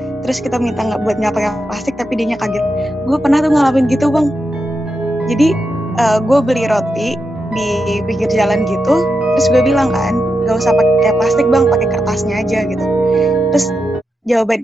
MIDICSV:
0, 0, Header, 1, 2, 480
1, 0, Start_track
1, 0, Tempo, 724638
1, 900, Time_signature, 6, 3, 24, 8
1, 900, Tempo, 701754
1, 2820, Tempo, 668151
1, 4740, Tempo, 684932
1, 7620, Tempo, 716846
1, 8580, Tempo, 782269
1, 9587, End_track
2, 0, Start_track
2, 0, Title_t, "Harp"
2, 0, Program_c, 0, 46
2, 0, Note_on_c, 0, 35, 64
2, 0, Note_on_c, 0, 42, 49
2, 0, Note_on_c, 0, 54, 49
2, 0, Note_on_c, 0, 63, 48
2, 0, Note_on_c, 0, 66, 60
2, 0, Note_on_c, 0, 71, 56
2, 0, Note_on_c, 0, 73, 55
2, 0, Note_on_c, 0, 78, 81
2, 54, Note_on_c, 0, 61, 52
2, 107, Note_off_c, 0, 73, 0
2, 178, Note_off_c, 0, 54, 0
2, 178, Note_on_c, 0, 80, 83
2, 186, Note_on_c, 0, 54, 49
2, 190, Note_on_c, 0, 68, 64
2, 308, Note_off_c, 0, 42, 0
2, 316, Note_on_c, 0, 42, 44
2, 356, Note_off_c, 0, 71, 0
2, 436, Note_off_c, 0, 54, 0
2, 439, Note_off_c, 0, 78, 0
2, 444, Note_off_c, 0, 66, 0
2, 444, Note_on_c, 0, 54, 49
2, 447, Note_on_c, 0, 78, 84
2, 452, Note_on_c, 0, 66, 61
2, 550, Note_off_c, 0, 63, 0
2, 558, Note_on_c, 0, 63, 49
2, 591, Note_off_c, 0, 80, 0
2, 666, Note_off_c, 0, 61, 0
2, 671, Note_on_c, 0, 81, 86
2, 673, Note_on_c, 0, 61, 60
2, 677, Note_on_c, 0, 69, 68
2, 779, Note_off_c, 0, 42, 0
2, 787, Note_on_c, 0, 42, 51
2, 886, Note_off_c, 0, 35, 0
2, 893, Note_on_c, 0, 35, 67
2, 893, Note_on_c, 0, 83, 82
2, 898, Note_on_c, 0, 71, 63
2, 922, Note_off_c, 0, 42, 0
2, 924, Note_off_c, 0, 61, 0
2, 925, Note_off_c, 0, 69, 0
2, 1023, Note_on_c, 0, 47, 50
2, 1072, Note_off_c, 0, 81, 0
2, 1122, Note_off_c, 0, 54, 0
2, 1131, Note_on_c, 0, 54, 56
2, 1257, Note_on_c, 0, 56, 49
2, 1364, Note_off_c, 0, 63, 0
2, 1372, Note_on_c, 0, 63, 51
2, 1491, Note_off_c, 0, 66, 0
2, 1499, Note_on_c, 0, 66, 51
2, 1622, Note_off_c, 0, 35, 0
2, 1623, Note_on_c, 0, 87, 100
2, 1631, Note_on_c, 0, 35, 67
2, 1634, Note_on_c, 0, 75, 82
2, 1641, Note_off_c, 0, 56, 0
2, 1644, Note_off_c, 0, 47, 0
2, 1645, Note_off_c, 0, 68, 0
2, 1764, Note_on_c, 0, 42, 52
2, 1864, Note_off_c, 0, 54, 0
2, 1872, Note_on_c, 0, 54, 52
2, 1995, Note_on_c, 0, 58, 46
2, 2120, Note_off_c, 0, 63, 0
2, 2128, Note_on_c, 0, 63, 59
2, 2241, Note_off_c, 0, 66, 0
2, 2249, Note_on_c, 0, 66, 62
2, 2363, Note_off_c, 0, 87, 0
2, 2363, Note_on_c, 0, 80, 103
2, 2365, Note_off_c, 0, 54, 0
2, 2366, Note_off_c, 0, 58, 0
2, 2366, Note_on_c, 0, 37, 71
2, 2367, Note_off_c, 0, 35, 0
2, 2369, Note_off_c, 0, 75, 0
2, 2372, Note_off_c, 0, 42, 0
2, 2373, Note_off_c, 0, 63, 0
2, 2373, Note_off_c, 0, 78, 0
2, 2374, Note_off_c, 0, 66, 0
2, 2374, Note_on_c, 0, 68, 78
2, 2482, Note_on_c, 0, 44, 53
2, 2590, Note_on_c, 0, 52, 65
2, 2727, Note_on_c, 0, 59, 53
2, 2836, Note_on_c, 0, 64, 49
2, 2944, Note_off_c, 0, 59, 0
2, 2952, Note_on_c, 0, 59, 61
2, 3078, Note_off_c, 0, 64, 0
2, 3079, Note_on_c, 0, 81, 95
2, 3087, Note_on_c, 0, 64, 64
2, 3090, Note_on_c, 0, 69, 79
2, 3183, Note_off_c, 0, 59, 0
2, 3191, Note_on_c, 0, 59, 54
2, 3306, Note_off_c, 0, 64, 0
2, 3315, Note_on_c, 0, 64, 60
2, 3318, Note_off_c, 0, 80, 0
2, 3325, Note_off_c, 0, 68, 0
2, 3327, Note_on_c, 0, 80, 95
2, 3333, Note_on_c, 0, 68, 74
2, 3426, Note_off_c, 0, 59, 0
2, 3435, Note_on_c, 0, 59, 60
2, 3481, Note_off_c, 0, 81, 0
2, 3552, Note_off_c, 0, 83, 0
2, 3555, Note_off_c, 0, 52, 0
2, 3562, Note_on_c, 0, 52, 65
2, 3562, Note_on_c, 0, 83, 115
2, 3564, Note_off_c, 0, 71, 0
2, 3573, Note_on_c, 0, 71, 77
2, 3664, Note_off_c, 0, 44, 0
2, 3672, Note_on_c, 0, 44, 61
2, 3779, Note_on_c, 0, 33, 77
2, 3788, Note_on_c, 0, 85, 112
2, 3796, Note_on_c, 0, 73, 88
2, 3810, Note_off_c, 0, 44, 0
2, 3815, Note_off_c, 0, 52, 0
2, 3817, Note_off_c, 0, 80, 0
2, 3819, Note_off_c, 0, 37, 0
2, 3820, Note_off_c, 0, 68, 0
2, 3915, Note_on_c, 0, 40, 55
2, 4049, Note_on_c, 0, 54, 60
2, 4152, Note_off_c, 0, 59, 0
2, 4160, Note_on_c, 0, 59, 61
2, 4289, Note_off_c, 0, 64, 0
2, 4297, Note_on_c, 0, 64, 61
2, 4401, Note_on_c, 0, 66, 60
2, 4501, Note_off_c, 0, 71, 0
2, 4504, Note_on_c, 0, 71, 72
2, 4526, Note_on_c, 0, 76, 95
2, 4547, Note_on_c, 0, 88, 113
2, 4620, Note_off_c, 0, 66, 0
2, 4628, Note_on_c, 0, 66, 63
2, 4743, Note_off_c, 0, 71, 0
2, 4751, Note_on_c, 0, 71, 70
2, 4843, Note_off_c, 0, 64, 0
2, 4851, Note_on_c, 0, 64, 67
2, 4980, Note_off_c, 0, 59, 0
2, 4988, Note_on_c, 0, 59, 66
2, 5091, Note_off_c, 0, 40, 0
2, 5099, Note_on_c, 0, 40, 61
2, 5208, Note_off_c, 0, 83, 0
2, 5213, Note_on_c, 0, 35, 83
2, 5218, Note_on_c, 0, 83, 124
2, 5222, Note_off_c, 0, 71, 0
2, 5230, Note_on_c, 0, 71, 94
2, 5235, Note_off_c, 0, 33, 0
2, 5236, Note_off_c, 0, 64, 0
2, 5239, Note_off_c, 0, 85, 0
2, 5240, Note_off_c, 0, 40, 0
2, 5243, Note_off_c, 0, 73, 0
2, 5251, Note_off_c, 0, 69, 0
2, 5252, Note_off_c, 0, 76, 0
2, 5252, Note_off_c, 0, 88, 0
2, 5340, Note_on_c, 0, 42, 63
2, 5452, Note_off_c, 0, 54, 0
2, 5461, Note_on_c, 0, 54, 65
2, 5575, Note_on_c, 0, 58, 64
2, 5684, Note_on_c, 0, 63, 69
2, 5793, Note_off_c, 0, 66, 0
2, 5802, Note_on_c, 0, 66, 77
2, 5912, Note_off_c, 0, 63, 0
2, 5918, Note_on_c, 0, 63, 74
2, 5924, Note_on_c, 0, 85, 117
2, 5929, Note_on_c, 0, 73, 83
2, 6028, Note_off_c, 0, 58, 0
2, 6036, Note_on_c, 0, 58, 63
2, 6157, Note_off_c, 0, 63, 0
2, 6157, Note_off_c, 0, 83, 0
2, 6160, Note_off_c, 0, 71, 0
2, 6162, Note_on_c, 0, 63, 71
2, 6168, Note_on_c, 0, 71, 86
2, 6168, Note_on_c, 0, 83, 113
2, 6284, Note_off_c, 0, 58, 0
2, 6293, Note_on_c, 0, 58, 65
2, 6332, Note_off_c, 0, 85, 0
2, 6391, Note_off_c, 0, 54, 0
2, 6398, Note_on_c, 0, 54, 74
2, 6402, Note_on_c, 0, 87, 119
2, 6412, Note_on_c, 0, 75, 101
2, 6509, Note_off_c, 0, 42, 0
2, 6517, Note_on_c, 0, 42, 69
2, 6630, Note_off_c, 0, 35, 0
2, 6637, Note_on_c, 0, 35, 89
2, 6639, Note_on_c, 0, 85, 121
2, 6641, Note_off_c, 0, 73, 0
2, 6649, Note_on_c, 0, 73, 93
2, 6662, Note_off_c, 0, 42, 0
2, 6663, Note_off_c, 0, 87, 0
2, 6666, Note_off_c, 0, 63, 0
2, 6666, Note_off_c, 0, 83, 0
2, 6667, Note_off_c, 0, 71, 0
2, 6669, Note_off_c, 0, 75, 0
2, 6672, Note_off_c, 0, 59, 0
2, 6756, Note_on_c, 0, 42, 64
2, 6867, Note_off_c, 0, 54, 0
2, 6876, Note_on_c, 0, 54, 66
2, 7008, Note_off_c, 0, 58, 0
2, 7017, Note_on_c, 0, 58, 68
2, 7136, Note_on_c, 0, 65, 61
2, 7239, Note_off_c, 0, 66, 0
2, 7247, Note_on_c, 0, 66, 73
2, 7370, Note_on_c, 0, 70, 75
2, 7373, Note_on_c, 0, 87, 125
2, 7385, Note_on_c, 0, 75, 97
2, 7498, Note_off_c, 0, 66, 0
2, 7506, Note_on_c, 0, 66, 69
2, 7631, Note_off_c, 0, 70, 0
2, 7636, Note_off_c, 0, 85, 0
2, 7639, Note_on_c, 0, 70, 78
2, 7644, Note_on_c, 0, 85, 115
2, 7649, Note_off_c, 0, 73, 0
2, 7657, Note_on_c, 0, 73, 83
2, 7746, Note_off_c, 0, 65, 0
2, 7754, Note_on_c, 0, 65, 65
2, 7782, Note_off_c, 0, 87, 0
2, 7868, Note_off_c, 0, 58, 0
2, 7873, Note_on_c, 0, 58, 71
2, 7880, Note_on_c, 0, 77, 99
2, 7881, Note_on_c, 0, 89, 125
2, 7983, Note_off_c, 0, 42, 0
2, 7991, Note_on_c, 0, 42, 68
2, 8089, Note_off_c, 0, 35, 0
2, 8096, Note_on_c, 0, 35, 87
2, 8100, Note_on_c, 0, 80, 115
2, 8111, Note_on_c, 0, 68, 95
2, 8120, Note_off_c, 0, 65, 0
2, 8121, Note_off_c, 0, 42, 0
2, 8121, Note_off_c, 0, 70, 0
2, 8122, Note_off_c, 0, 58, 0
2, 8123, Note_off_c, 0, 89, 0
2, 8124, Note_off_c, 0, 77, 0
2, 8228, Note_on_c, 0, 42, 63
2, 8341, Note_off_c, 0, 54, 0
2, 8349, Note_on_c, 0, 54, 72
2, 8476, Note_on_c, 0, 61, 60
2, 8592, Note_on_c, 0, 63, 56
2, 8704, Note_off_c, 0, 66, 0
2, 8711, Note_on_c, 0, 66, 63
2, 8813, Note_off_c, 0, 63, 0
2, 8819, Note_on_c, 0, 63, 68
2, 8823, Note_on_c, 0, 82, 99
2, 8835, Note_on_c, 0, 70, 81
2, 8933, Note_off_c, 0, 61, 0
2, 8940, Note_on_c, 0, 61, 63
2, 9036, Note_off_c, 0, 80, 0
2, 9040, Note_off_c, 0, 63, 0
2, 9043, Note_on_c, 0, 80, 85
2, 9047, Note_on_c, 0, 63, 66
2, 9096, Note_off_c, 0, 82, 0
2, 9104, Note_on_c, 0, 82, 84
2, 9140, Note_off_c, 0, 80, 0
2, 9168, Note_off_c, 0, 61, 0
2, 9168, Note_on_c, 0, 80, 84
2, 9176, Note_on_c, 0, 61, 58
2, 9198, Note_off_c, 0, 82, 0
2, 9216, Note_on_c, 0, 82, 75
2, 9258, Note_off_c, 0, 80, 0
2, 9273, Note_on_c, 0, 80, 78
2, 9279, Note_off_c, 0, 54, 0
2, 9287, Note_on_c, 0, 54, 66
2, 9310, Note_off_c, 0, 82, 0
2, 9323, Note_on_c, 0, 82, 86
2, 9367, Note_off_c, 0, 80, 0
2, 9380, Note_on_c, 0, 80, 106
2, 9383, Note_off_c, 0, 68, 0
2, 9390, Note_on_c, 0, 68, 79
2, 9407, Note_off_c, 0, 42, 0
2, 9414, Note_on_c, 0, 42, 55
2, 9421, Note_off_c, 0, 82, 0
2, 9528, Note_off_c, 0, 35, 0
2, 9534, Note_on_c, 0, 35, 74
2, 9536, Note_off_c, 0, 66, 0
2, 9539, Note_on_c, 0, 78, 91
2, 9543, Note_on_c, 0, 66, 73
2, 9557, Note_off_c, 0, 80, 0
2, 9559, Note_off_c, 0, 42, 0
2, 9562, Note_off_c, 0, 61, 0
2, 9562, Note_off_c, 0, 68, 0
2, 9569, Note_off_c, 0, 85, 0
2, 9575, Note_off_c, 0, 73, 0
2, 9587, Note_off_c, 0, 35, 0
2, 9587, Note_off_c, 0, 54, 0
2, 9587, Note_off_c, 0, 63, 0
2, 9587, Note_off_c, 0, 66, 0
2, 9587, Note_off_c, 0, 70, 0
2, 9587, Note_off_c, 0, 75, 0
2, 9587, Note_off_c, 0, 78, 0
2, 9587, End_track
0, 0, End_of_file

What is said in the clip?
terus kita minta nggak buat nggak pakai plastik tapi dia kaget. Gue pernah tuh ngalamin gitu bang. Jadi uh, gue beli roti di pinggir jalan gitu terus gue bilang kan gak usah pakai plastik bang pakai kertasnya aja gitu. Terus jawaban